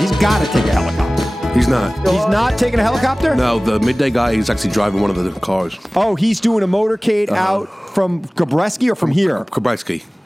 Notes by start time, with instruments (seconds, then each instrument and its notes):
Already playing: tenor saxophone D#3, tonewheel organ F#4 B4 D#5 F#5, string section B4 B5
0.11 fingered electric bass B1, snare
0.20 fingered electric bass D#2, snare
0.29 fingered electric bass C#2, string section A4 A5, snare, tambourine
0.43 snare
0.53 fingered electric bass B1, upright piano D#3 F#3 B3 D#4, snare
0.64 fingered electric bass B1, snare
0.72 fingered electric bass E2, tonewheel organ G#3 B3 E4 G#4, upright piano G#3 B3 E4, string section E4 B4 G#5, kick, crash, tambourine
0.87 snare
0.98 upright piano G#3 B3 E4, kick, closed hi-hat
1.08 fingered electric bass C#2
1.17 snare, closed hi-hat, tambourine
1.42 fingered electric bass D#2, upright piano G#3 B3 E4, closed hi-hat
1.52 fingered electric bass E2
1.61 fingered electric bass B1, kick, closed hi-hat, tambourine
1.75 snare
1.88 closed hi-hat
1.96 fingered electric bass C#2
2.05 fingered electric bass D#2, snare, closed hi-hat, tambourine
2.31 fingered electric bass B1, closed hi-hat
2.41 fingered electric bass A#1
2.50 fingered electric bass A1, upright piano A3 C#4 E4, tonewheel organ A3 C#4 A4, string section E4 C#5 A5, kick, closed hi-hat, tambourine
2.64 snare
2.76 upright piano A3 C#4 E4, kick, closed hi-hat
2.85 fingered electric bass F#1, snare
2.94 snare, closed hi-hat, tambourine
3.20 fingered electric bass G#1, upright piano A3 C#4 E4, kick, closed hi-hat
3.39 fingered electric bass A1, kick, closed hi-hat, tambourine
3.52 snare
3.65 closed hi-hat
3.73 fingered electric bass E1
3.82 fingered electric bass F#1, snare, closed hi-hat, tambourine
4.08 fingered electric bass D#2, closed hi-hat
4.18 fingered electric bass D2
4.26 fingered electric bass C#2, upright piano G#3 C#4 E4, tonewheel organ G#3 E4 G#4, string section G#4 E5 C#6, kick, closed hi-hat, tambourine
4.41 snare
4.52 upright piano G#3 C#4 E4, kick, closed hi-hat
4.62 fingered electric bass A1
4.70 snare, closed hi-hat, tambourine
4.96 fingered electric bass B1, upright piano G#3 C#4 E4, closed hi-hat
5.15 fingered electric bass C#2, kick, closed hi-hat, tambourine
5.29 snare
5.42 closed hi-hat
5.50 fingered electric bass A1
5.60 fingered electric bass B1, snare, closed hi-hat, tambourine
5.85 fingered electric bass C#2, closed hi-hat
5.95 fingered electric bass C2
6.02 fingered electric bass B1, tonewheel organ B3 C#4 D#4 F#4, upright piano B3 C#4 D#4, string section F#4 D#5 B5, kick, closed hi-hat, tambourine
6.28 upright piano B3 C#4 D#4, kick, closed hi-hat
6.39 fingered electric bass G#1, snare
6.47 snare, closed hi-hat, tambourine
6.73 fingered electric bass A1, upright piano B3 C#4 D#4, kick, closed hi-hat
6.92 fingered electric bass B1, kick, closed hi-hat, tambourine
7.06 snare
7.18 closed hi-hat
7.27 fingered electric bass F#1
7.35 fingered electric bass G#1, snare, tambourine
7.61 fingered electric bass C#2, snare
7.70 fingered electric bass C2, snare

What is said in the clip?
He's got to take a helicopter. He's not. He's not taking a helicopter. No, the midday guy is actually driving one of the cars. Oh, he's doing a motorcade Uh-huh. out from Gabreski or from here. Kabrowski.